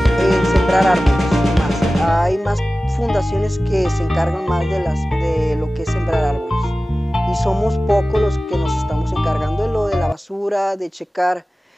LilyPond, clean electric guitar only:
\new Staff \with { instrumentName = "Clean electric guitar" } { \time 4/4 \key ees \lydian \tempo 4 = 118 <f' bes'>8 <ees' g'>8 <f' a'>8 <g' bes'>8 <d' g'>8 <d' f'>8 <f' bes'>4 | <ees' aes'>8. <aes' c''>16 <g' bes'>4 <ees' aes'>4. <ees' g'>8 | <ees' g'>8. <a' c''>16 <g' bes'>4 <ees' a'>4. <ees' g'>8 | <f' a'>8. <a' c''>16 <f' bes'>4 <f' a'>4. <ees' g'>8 |
<ees' g'>8. <g' bes'>16 <ees' a'>4 <ees' g'>4. <d' f'>8 | }